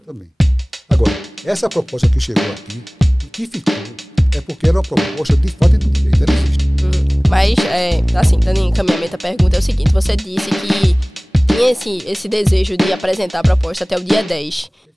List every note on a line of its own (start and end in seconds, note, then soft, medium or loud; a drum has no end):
0.40 kick loud
0.40 closed hi-hat medium
0.59 closed hi-hat soft
0.73 closed hi-hat medium
0.91 kick medium
0.91 closed hi-hat medium
1.05 snare loud
1.05 closed hi-hat medium
1.24 closed hi-hat soft
1.38 closed hi-hat medium
1.57 closed hi-hat medium
1.71 closed hi-hat medium
1.88 closed hi-hat soft
2.03 kick medium
2.03 closed hi-hat medium
2.23 closed hi-hat soft
2.36 snare loud
2.36 closed hi-hat medium
2.57 closed hi-hat soft
2.70 closed hi-hat medium
2.87 closed hi-hat soft
3.01 kick loud
3.01 closed hi-hat medium
3.20 closed hi-hat soft
3.34 closed hi-hat medium
3.54 closed hi-hat medium
3.66 snare loud
3.66 closed hi-hat medium
3.85 closed hi-hat soft
3.99 closed hi-hat medium
4.17 kick medium
4.17 closed hi-hat medium
4.32 closed hi-hat medium
4.50 closed hi-hat soft
4.64 kick medium
4.64 closed hi-hat medium
4.84 closed hi-hat medium
4.97 snare loud
4.97 closed hi-hat medium
5.17 closed hi-hat soft
5.30 kick medium
5.30 closed hi-hat medium
5.48 closed hi-hat soft
5.62 7.21 C#2 loud
5.62 kick loud
5.62 closed hi-hat medium
5.81 closed hi-hat soft
5.95 closed hi-hat medium
6.13 kick loud
6.13 closed hi-hat medium
6.27 snare loud
6.27 closed hi-hat medium
6.46 closed hi-hat soft
6.59 closed hi-hat medium
6.78 closed hi-hat medium
6.93 closed hi-hat medium
7.10 closed hi-hat soft
7.25 7.53 B1 loud
7.25 kick medium
7.25 closed hi-hat medium
7.45 closed hi-hat soft
7.58 snare loud
7.58 closed hi-hat medium
7.78 closed hi-hat soft
7.91 8.19 A#1 medium
7.91 closed hi-hat medium
8.08 closed hi-hat soft
8.23 8.80 A1 loud
8.23 kick loud
8.23 closed hi-hat medium
8.42 closed hi-hat soft
8.56 closed hi-hat medium
8.75 closed hi-hat medium
8.88 snare loud
8.88 closed hi-hat medium
9.07 closed hi-hat soft
9.20 closed hi-hat medium
9.39 9.96 F#1 medium
9.39 kick medium
9.39 closed hi-hat medium
9.54 closed hi-hat medium
9.71 closed hi-hat soft
9.86 kick medium
9.86 closed hi-hat medium
10.05 10.17 B1 medium
10.05 closed hi-hat soft
10.19 closed hi-hat medium
10.37 snare medium
10.37 closed hi-hat soft
10.51 snare medium
10.51 closed hi-hat medium
10.69 snare medium
10.69 closed hi-hat soft
10.83 kick loud
10.83 closed hi-hat medium
11.02 closed hi-hat soft
11.16 closed hi-hat medium
11.35 kick medium
11.35 closed hi-hat medium
11.49 snare loud
11.49 closed hi-hat medium
11.68 closed hi-hat soft
11.81 closed hi-hat medium
12.00 closed hi-hat medium
12.15 closed hi-hat medium
12.32 closed hi-hat soft
12.47 kick medium
12.47 closed hi-hat medium
12.67 closed hi-hat soft
12.79 snare loud
12.79 closed hi-hat medium
13.00 closed hi-hat soft
13.13 closed hi-hat medium
13.30 closed hi-hat soft
13.44 kick loud
13.44 closed hi-hat medium
13.63 closed hi-hat soft
13.77 closed hi-hat medium
13.97 closed hi-hat medium
14.09 snare loud
14.09 closed hi-hat medium
14.28 closed hi-hat soft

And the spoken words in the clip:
também. Agora, essa proposta que chegou aqui e que ficou, é porque era uma proposta de fato e de direito. Ela existe. Uhum. Mas, é, assim, dando encaminhamento à pergunta, é o seguinte: você disse que tinha esse, esse desejo de apresentar a proposta até o dia 10.